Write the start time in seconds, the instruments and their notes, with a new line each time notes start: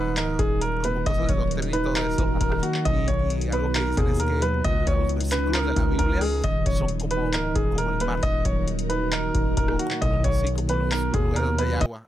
Already playing: 808-style bass D#1, synth keys D#3 F#3 D#4, ambient pad D#3 D#4 F#4 A#4, grand piano B4
0.17 808-style bass C#1, grand piano A#4, synth keys D#5, clap, closed hi-hat
0.39 808-style bass D#1, synth keys D#3, grand piano G#4, kick, closed hi-hat
0.61 grand piano A#4, closed hi-hat
0.84 synth keys A#3, grand piano B4, closed hi-hat
1.06 808-style bass D#1, synth keys D#3, grand piano D#5, kick, closed hi-hat
1.29 808-style bass D#1, synth keys F#3, grand piano C#5, kick, closed hi-hat
1.51 closed hi-hat
1.62 closed hi-hat
1.73 synth keys D#4, grand piano B4, closed hi-hat
1.96 grand piano A#4, synth keys D#5, clap, closed hi-hat
2.18 808-style bass D#1, synth keys D#3, kick, closed hi-hat
2.41 808-style bass D#1, grand piano A#4, kick, closed hi-hat
2.52 cross-stick
2.62 synth keys A#3, grand piano F#4, closed hi-hat
2.74 clap
2.85 808-style bass B1, synth keys B2, ambient pad B3, grand piano D#5, kick, closed hi-hat
3.08 808-style bass B1, synth keys D#3, grand piano C#5, kick, closed hi-hat
3.30 closed hi-hat
3.41 closed hi-hat
3.52 synth keys B3, grand piano B4, closed hi-hat
3.75 synth keys D#4, grand piano A#4, clap, closed hi-hat
3.97 808-style bass D#2, synth keys B2, grand piano G#4, kick, closed hi-hat
4.20 grand piano A#4, closed hi-hat
4.42 synth keys F#3, grand piano B4, closed hi-hat
4.64 808-style bass C#2, synth keys C#3, ambient pad C#3 E3 C#4, grand piano D#5, kick, closed hi-hat
4.86 808-style bass C#2, synth keys E3, grand piano C#5, kick, closed hi-hat
5.09 closed hi-hat
5.21 closed hi-hat
5.32 synth keys C#4, grand piano B4, clap, closed hi-hat
5.54 synth keys D#4, grand piano A#4, clap, closed hi-hat
5.76 808-style bass C#2, synth keys C#3, kick, closed hi-hat
5.99 808-style bass C#2, grand piano A#4, kick, closed hi-hat
6.21 synth keys G#3, grand piano G#4, open hi-hat
6.43 808-style bass D#1, synth keys D#3, ambient pad D#3 F#4 A#4, grand piano D#5, kick, closed hi-hat
6.66 808-style bass D#1, synth keys F#3, grand piano C#5, kick, closed hi-hat
6.88 closed hi-hat
7.00 closed hi-hat
7.11 synth keys D#4, grand piano B4, closed hi-hat
7.33 808-style bass C#1, grand piano A#4, synth keys D#5, clap, closed hi-hat
7.55 808-style bass D#1, synth keys D#3, grand piano G#4, kick, closed hi-hat
7.78 grand piano A#4, closed hi-hat
8.00 synth keys A#3, grand piano B4, closed hi-hat
8.22 808-style bass D#1, synth keys D#3, grand piano D#5, kick, closed hi-hat
8.45 808-style bass D#1, synth keys F#3, grand piano C#5, kick, closed hi-hat
8.68 closed hi-hat
8.79 closed hi-hat
8.89 synth keys D#4, grand piano B4, closed hi-hat
9.12 grand piano A#4, synth keys D#5, clap, closed hi-hat
9.35 808-style bass D#1, synth keys D#3, kick, closed hi-hat
9.57 808-style bass D#1, grand piano A#4, kick, closed hi-hat
9.68 cross-stick
9.79 synth keys A#3, grand piano F#4, closed hi-hat
9.91 clap
10.02 808-style bass B1, synth keys B2, ambient pad B3 D#4 F#4, grand piano D#5, kick, closed hi-hat
10.24 808-style bass B1, synth keys D#3, grand piano C#5, kick, closed hi-hat
10.47 closed hi-hat
10.58 closed hi-hat
10.69 synth keys B3, grand piano B4, closed hi-hat
10.91 synth keys D#4, grand piano A#4, clap, closed hi-hat
11.14 808-style bass D#2, synth keys B2, grand piano G#4, kick, closed hi-hat
11.36 grand piano A#4, closed hi-hat
11.58 synth keys F#3, grand piano B4, closed hi-hat
11.81 808-style bass C#2, synth keys C#3, grand piano D#5, kick, closed hi-hat